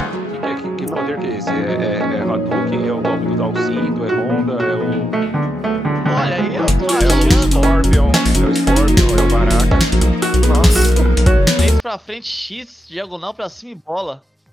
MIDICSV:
0, 0, Header, 1, 6, 480
1, 0, Start_track
1, 0, Key_signature, 6, "major"
1, 0, Tempo, 416667
1, 16, Time_signature, 4, 2, 24, 8
1, 13596, End_track
2, 0, Start_track
2, 0, Title_t, "Soft synth lead"
2, 0, Program_c, 0, 80
2, 977, Note_on_c, 0, 77, 117
2, 1890, Note_off_c, 0, 77, 0
2, 1935, Note_on_c, 0, 75, 104
2, 2345, Note_off_c, 0, 75, 0
2, 2345, Note_on_c, 0, 75, 67
2, 2415, Note_on_c, 0, 73, 92
2, 2433, Note_off_c, 0, 75, 0
2, 2896, Note_on_c, 0, 71, 85
2, 2914, Note_off_c, 0, 73, 0
2, 3616, Note_off_c, 0, 71, 0
2, 7936, Note_on_c, 0, 65, 105
2, 8176, Note_on_c, 0, 63, 108
2, 8193, Note_off_c, 0, 65, 0
2, 8649, Note_off_c, 0, 63, 0
2, 8655, Note_on_c, 0, 61, 109
2, 9137, Note_on_c, 0, 58, 93
2, 9154, Note_off_c, 0, 61, 0
2, 9616, Note_on_c, 0, 61, 107
2, 9633, Note_off_c, 0, 58, 0
2, 10089, Note_off_c, 0, 61, 0
2, 10096, Note_on_c, 0, 63, 98
2, 10319, Note_off_c, 0, 63, 0
2, 10337, Note_on_c, 0, 65, 99
2, 11010, Note_off_c, 0, 65, 0
2, 11778, Note_on_c, 0, 66, 86
2, 12000, Note_off_c, 0, 66, 0
2, 12017, Note_on_c, 0, 68, 97
2, 12463, Note_off_c, 0, 68, 0
2, 12496, Note_on_c, 0, 70, 112
2, 12975, Note_on_c, 0, 73, 112
2, 12992, Note_off_c, 0, 70, 0
2, 13449, Note_off_c, 0, 73, 0
2, 13456, Note_on_c, 0, 69, 112
2, 13596, Note_off_c, 0, 69, 0
2, 13596, End_track
3, 0, Start_track
3, 0, Title_t, "Felt piano"
3, 0, Program_c, 1, 0
3, 150, Note_on_c, 1, 54, 71
3, 238, Note_off_c, 1, 54, 0
3, 496, Note_on_c, 1, 61, 91
3, 607, Note_off_c, 1, 61, 0
3, 736, Note_on_c, 1, 54, 68
3, 847, Note_off_c, 1, 54, 0
3, 1110, Note_on_c, 1, 61, 93
3, 1197, Note_off_c, 1, 61, 0
3, 1350, Note_on_c, 1, 54, 72
3, 1437, Note_off_c, 1, 54, 0
3, 1696, Note_on_c, 1, 61, 91
3, 1807, Note_off_c, 1, 61, 0
3, 1936, Note_on_c, 1, 54, 77
3, 2047, Note_off_c, 1, 54, 0
3, 2310, Note_on_c, 1, 61, 92
3, 2397, Note_off_c, 1, 61, 0
3, 2550, Note_on_c, 1, 54, 69
3, 2638, Note_off_c, 1, 54, 0
3, 2896, Note_on_c, 1, 61, 93
3, 3007, Note_off_c, 1, 61, 0
3, 3136, Note_on_c, 1, 54, 74
3, 3247, Note_off_c, 1, 54, 0
3, 3510, Note_on_c, 1, 61, 96
3, 3597, Note_off_c, 1, 61, 0
3, 3750, Note_on_c, 1, 54, 72
3, 3837, Note_off_c, 1, 54, 0
3, 4096, Note_on_c, 1, 66, 92
3, 4207, Note_off_c, 1, 66, 0
3, 4337, Note_on_c, 1, 59, 77
3, 4447, Note_off_c, 1, 59, 0
3, 4711, Note_on_c, 1, 66, 96
3, 4798, Note_off_c, 1, 66, 0
3, 4950, Note_on_c, 1, 59, 71
3, 5038, Note_off_c, 1, 59, 0
3, 5296, Note_on_c, 1, 66, 95
3, 5407, Note_off_c, 1, 66, 0
3, 5536, Note_on_c, 1, 59, 69
3, 5647, Note_off_c, 1, 59, 0
3, 5910, Note_on_c, 1, 57, 95
3, 5997, Note_off_c, 1, 57, 0
3, 6151, Note_on_c, 1, 50, 71
3, 6238, Note_off_c, 1, 50, 0
3, 6496, Note_on_c, 1, 57, 96
3, 6607, Note_off_c, 1, 57, 0
3, 6737, Note_on_c, 1, 50, 78
3, 6847, Note_off_c, 1, 50, 0
3, 6976, Note_on_c, 1, 50, 100
3, 7042, Note_off_c, 1, 50, 0
3, 7110, Note_on_c, 1, 49, 97
3, 7197, Note_off_c, 1, 49, 0
3, 7350, Note_on_c, 1, 56, 74
3, 7403, Note_off_c, 1, 56, 0
3, 7590, Note_on_c, 1, 52, 97
3, 7643, Note_off_c, 1, 52, 0
3, 7831, Note_on_c, 1, 54, 75
3, 7918, Note_off_c, 1, 54, 0
3, 8176, Note_on_c, 1, 61, 102
3, 8287, Note_off_c, 1, 61, 0
3, 8416, Note_on_c, 1, 54, 74
3, 8527, Note_off_c, 1, 54, 0
3, 8791, Note_on_c, 1, 61, 104
3, 8878, Note_off_c, 1, 61, 0
3, 9031, Note_on_c, 1, 54, 79
3, 9118, Note_off_c, 1, 54, 0
3, 9376, Note_on_c, 1, 61, 101
3, 9487, Note_off_c, 1, 61, 0
3, 9616, Note_on_c, 1, 54, 83
3, 9727, Note_off_c, 1, 54, 0
3, 9990, Note_on_c, 1, 61, 101
3, 10078, Note_off_c, 1, 61, 0
3, 10231, Note_on_c, 1, 54, 75
3, 10318, Note_off_c, 1, 54, 0
3, 10576, Note_on_c, 1, 61, 102
3, 10687, Note_off_c, 1, 61, 0
3, 10816, Note_on_c, 1, 54, 80
3, 10927, Note_off_c, 1, 54, 0
3, 11191, Note_on_c, 1, 61, 102
3, 11278, Note_off_c, 1, 61, 0
3, 11431, Note_on_c, 1, 54, 77
3, 11518, Note_off_c, 1, 54, 0
3, 11776, Note_on_c, 1, 66, 104
3, 11887, Note_off_c, 1, 66, 0
3, 12016, Note_on_c, 1, 59, 84
3, 12127, Note_off_c, 1, 59, 0
3, 12391, Note_on_c, 1, 66, 105
3, 12478, Note_off_c, 1, 66, 0
3, 12631, Note_on_c, 1, 59, 76
3, 12718, Note_off_c, 1, 59, 0
3, 12976, Note_on_c, 1, 66, 102
3, 13087, Note_off_c, 1, 66, 0
3, 13216, Note_on_c, 1, 59, 77
3, 13327, Note_off_c, 1, 59, 0
3, 13596, End_track
4, 0, Start_track
4, 0, Title_t, "String machine"
4, 0, Program_c, 2, 50
4, 0, Note_on_c, 2, 68, 97
4, 15, Note_on_c, 2, 42, 82
4, 119, Note_on_c, 2, 53, 91
4, 177, Note_on_c, 2, 46, 93
4, 245, Note_on_c, 2, 63, 81
4, 3855, Note_off_c, 2, 42, 0
4, 3855, Note_on_c, 2, 47, 92
4, 5775, Note_off_c, 2, 46, 0
4, 5775, Note_off_c, 2, 47, 0
4, 5775, Note_off_c, 2, 53, 0
4, 5775, Note_off_c, 2, 63, 0
4, 5776, Note_on_c, 2, 38, 75
4, 5846, Note_on_c, 2, 54, 83
4, 5876, Note_on_c, 2, 59, 95
4, 6287, Note_on_c, 2, 64, 84
4, 7695, Note_off_c, 2, 54, 0
4, 7695, Note_off_c, 2, 59, 0
4, 7695, Note_off_c, 2, 64, 0
4, 7695, Note_on_c, 2, 53, 80
4, 7696, Note_off_c, 2, 38, 0
4, 7856, Note_on_c, 2, 63, 80
4, 7879, Note_on_c, 2, 58, 84
4, 13455, Note_off_c, 2, 53, 0
4, 13455, Note_off_c, 2, 58, 0
4, 13455, Note_off_c, 2, 63, 0
4, 13455, Note_on_c, 2, 54, 91
4, 13456, Note_off_c, 2, 68, 0
4, 13557, Note_on_c, 2, 59, 80
4, 13596, Note_off_c, 2, 54, 0
4, 13596, Note_off_c, 2, 59, 0
4, 13596, End_track
5, 0, Start_track
5, 0, Title_t, "Analog synth bass"
5, 0, Program_c, 3, 38
5, 7695, Note_on_c, 3, 30, 103
5, 7810, Note_off_c, 3, 30, 0
5, 8070, Note_on_c, 3, 30, 90
5, 8390, Note_off_c, 3, 30, 0
5, 8415, Note_on_c, 3, 30, 103
5, 8997, Note_off_c, 3, 30, 0
5, 9030, Note_on_c, 3, 30, 106
5, 9263, Note_off_c, 3, 30, 0
5, 9270, Note_on_c, 3, 37, 83
5, 9360, Note_off_c, 3, 37, 0
5, 9510, Note_on_c, 3, 34, 98
5, 9600, Note_off_c, 3, 34, 0
5, 9615, Note_on_c, 3, 30, 106
5, 9730, Note_off_c, 3, 30, 0
5, 9990, Note_on_c, 3, 30, 89
5, 10310, Note_off_c, 3, 30, 0
5, 10336, Note_on_c, 3, 30, 105
5, 10917, Note_off_c, 3, 30, 0
5, 10950, Note_on_c, 3, 30, 106
5, 11183, Note_off_c, 3, 30, 0
5, 11190, Note_on_c, 3, 37, 87
5, 11280, Note_off_c, 3, 37, 0
5, 11431, Note_on_c, 3, 34, 94
5, 11520, Note_off_c, 3, 34, 0
5, 11535, Note_on_c, 3, 35, 104
5, 11650, Note_off_c, 3, 35, 0
5, 11910, Note_on_c, 3, 35, 91
5, 12230, Note_off_c, 3, 35, 0
5, 12255, Note_on_c, 3, 35, 103
5, 12837, Note_off_c, 3, 35, 0
5, 12869, Note_on_c, 3, 35, 102
5, 13103, Note_off_c, 3, 35, 0
5, 13110, Note_on_c, 3, 30, 84
5, 13199, Note_off_c, 3, 30, 0
5, 13350, Note_on_c, 3, 39, 97
5, 13440, Note_off_c, 3, 39, 0
5, 13456, Note_on_c, 3, 38, 105
5, 13570, Note_off_c, 3, 38, 0
5, 13596, End_track
6, 0, Start_track
6, 0, Title_t, "Drums"
6, 256, Note_on_c, 9, 46, 73
6, 371, Note_off_c, 9, 46, 0
6, 1830, Note_on_c, 9, 46, 72
6, 1945, Note_off_c, 9, 46, 0
6, 2175, Note_on_c, 9, 46, 72
6, 2291, Note_off_c, 9, 46, 0
6, 3270, Note_on_c, 9, 46, 72
6, 3385, Note_off_c, 9, 46, 0
6, 4096, Note_on_c, 9, 46, 72
6, 4211, Note_off_c, 9, 46, 0
6, 5670, Note_on_c, 9, 46, 73
6, 5786, Note_off_c, 9, 46, 0
6, 6016, Note_on_c, 9, 46, 75
6, 6131, Note_off_c, 9, 46, 0
6, 7110, Note_on_c, 9, 46, 73
6, 7225, Note_off_c, 9, 46, 0
6, 7696, Note_on_c, 9, 42, 70
6, 7811, Note_off_c, 9, 42, 0
6, 7936, Note_on_c, 9, 37, 56
6, 7936, Note_on_c, 9, 46, 80
6, 8051, Note_off_c, 9, 37, 0
6, 8051, Note_off_c, 9, 46, 0
6, 8070, Note_on_c, 9, 42, 55
6, 8176, Note_off_c, 9, 42, 0
6, 8176, Note_on_c, 9, 37, 81
6, 8176, Note_on_c, 9, 42, 67
6, 8291, Note_off_c, 9, 37, 0
6, 8291, Note_off_c, 9, 42, 0
6, 8311, Note_on_c, 9, 42, 39
6, 8415, Note_on_c, 9, 36, 120
6, 8416, Note_on_c, 9, 38, 120
6, 8426, Note_off_c, 9, 42, 0
6, 8531, Note_off_c, 9, 36, 0
6, 8531, Note_off_c, 9, 38, 0
6, 8550, Note_on_c, 9, 37, 56
6, 8550, Note_on_c, 9, 42, 57
6, 8656, Note_off_c, 9, 42, 0
6, 8656, Note_on_c, 9, 42, 68
6, 8666, Note_off_c, 9, 37, 0
6, 8771, Note_off_c, 9, 42, 0
6, 8790, Note_on_c, 9, 37, 84
6, 8790, Note_on_c, 9, 42, 38
6, 8906, Note_off_c, 9, 37, 0
6, 8906, Note_off_c, 9, 42, 0
6, 9031, Note_on_c, 9, 42, 55
6, 9135, Note_on_c, 9, 36, 105
6, 9136, Note_off_c, 9, 42, 0
6, 9136, Note_on_c, 9, 37, 55
6, 9136, Note_on_c, 9, 42, 68
6, 9251, Note_off_c, 9, 36, 0
6, 9251, Note_off_c, 9, 37, 0
6, 9251, Note_off_c, 9, 42, 0
6, 9376, Note_on_c, 9, 37, 81
6, 9376, Note_on_c, 9, 38, 117
6, 9491, Note_off_c, 9, 37, 0
6, 9491, Note_off_c, 9, 38, 0
6, 9510, Note_on_c, 9, 46, 81
6, 9616, Note_on_c, 9, 42, 70
6, 9625, Note_off_c, 9, 46, 0
6, 9731, Note_off_c, 9, 42, 0
6, 9751, Note_on_c, 9, 37, 55
6, 9856, Note_on_c, 9, 46, 77
6, 9866, Note_off_c, 9, 37, 0
6, 9971, Note_off_c, 9, 46, 0
6, 9990, Note_on_c, 9, 37, 79
6, 9990, Note_on_c, 9, 42, 55
6, 10096, Note_off_c, 9, 42, 0
6, 10096, Note_on_c, 9, 42, 68
6, 10106, Note_off_c, 9, 37, 0
6, 10212, Note_off_c, 9, 42, 0
6, 10230, Note_on_c, 9, 42, 39
6, 10336, Note_on_c, 9, 36, 123
6, 10336, Note_on_c, 9, 37, 55
6, 10336, Note_on_c, 9, 38, 124
6, 10345, Note_off_c, 9, 42, 0
6, 10451, Note_off_c, 9, 36, 0
6, 10451, Note_off_c, 9, 37, 0
6, 10451, Note_off_c, 9, 38, 0
6, 10470, Note_on_c, 9, 42, 58
6, 10576, Note_off_c, 9, 42, 0
6, 10576, Note_on_c, 9, 37, 80
6, 10576, Note_on_c, 9, 42, 69
6, 10691, Note_off_c, 9, 37, 0
6, 10691, Note_off_c, 9, 42, 0
6, 10710, Note_on_c, 9, 42, 39
6, 10825, Note_off_c, 9, 42, 0
6, 10950, Note_on_c, 9, 46, 78
6, 11056, Note_on_c, 9, 42, 69
6, 11066, Note_off_c, 9, 46, 0
6, 11172, Note_off_c, 9, 42, 0
6, 11190, Note_on_c, 9, 36, 86
6, 11191, Note_on_c, 9, 37, 82
6, 11297, Note_on_c, 9, 38, 121
6, 11305, Note_off_c, 9, 36, 0
6, 11306, Note_off_c, 9, 37, 0
6, 11412, Note_off_c, 9, 38, 0
6, 11431, Note_on_c, 9, 42, 56
6, 11537, Note_off_c, 9, 42, 0
6, 11537, Note_on_c, 9, 37, 53
6, 11537, Note_on_c, 9, 42, 70
6, 11652, Note_off_c, 9, 37, 0
6, 11652, Note_off_c, 9, 42, 0
6, 11777, Note_on_c, 9, 37, 80
6, 11777, Note_on_c, 9, 46, 77
6, 11892, Note_off_c, 9, 37, 0
6, 11892, Note_off_c, 9, 46, 0
6, 11911, Note_on_c, 9, 42, 53
6, 12017, Note_off_c, 9, 42, 0
6, 12017, Note_on_c, 9, 42, 68
6, 12132, Note_off_c, 9, 42, 0
6, 12151, Note_on_c, 9, 37, 53
6, 12151, Note_on_c, 9, 42, 40
6, 12255, Note_on_c, 9, 36, 127
6, 12256, Note_on_c, 9, 38, 124
6, 12266, Note_off_c, 9, 37, 0
6, 12266, Note_off_c, 9, 42, 0
6, 12371, Note_off_c, 9, 36, 0
6, 12371, Note_off_c, 9, 38, 0
6, 12390, Note_on_c, 9, 37, 79
6, 12390, Note_on_c, 9, 42, 53
6, 12415, Note_off_c, 9, 42, 0
6, 12415, Note_on_c, 9, 42, 42
6, 12460, Note_off_c, 9, 42, 0
6, 12460, Note_on_c, 9, 42, 35
6, 12495, Note_off_c, 9, 42, 0
6, 12495, Note_on_c, 9, 42, 67
6, 12505, Note_off_c, 9, 37, 0
6, 12540, Note_off_c, 9, 42, 0
6, 12540, Note_on_c, 9, 42, 23
6, 12576, Note_off_c, 9, 42, 0
6, 12576, Note_on_c, 9, 42, 19
6, 12630, Note_off_c, 9, 42, 0
6, 12630, Note_on_c, 9, 42, 37
6, 12736, Note_on_c, 9, 37, 51
6, 12745, Note_off_c, 9, 42, 0
6, 12851, Note_off_c, 9, 37, 0
6, 12870, Note_on_c, 9, 42, 55
6, 12975, Note_off_c, 9, 42, 0
6, 12975, Note_on_c, 9, 36, 109
6, 12975, Note_on_c, 9, 37, 76
6, 12975, Note_on_c, 9, 42, 67
6, 13090, Note_off_c, 9, 36, 0
6, 13091, Note_off_c, 9, 37, 0
6, 13091, Note_off_c, 9, 42, 0
6, 13216, Note_on_c, 9, 38, 121
6, 13331, Note_off_c, 9, 38, 0
6, 13350, Note_on_c, 9, 37, 52
6, 13350, Note_on_c, 9, 46, 76
6, 13456, Note_on_c, 9, 42, 67
6, 13465, Note_off_c, 9, 37, 0
6, 13465, Note_off_c, 9, 46, 0
6, 13571, Note_off_c, 9, 42, 0
6, 13596, End_track
0, 0, End_of_file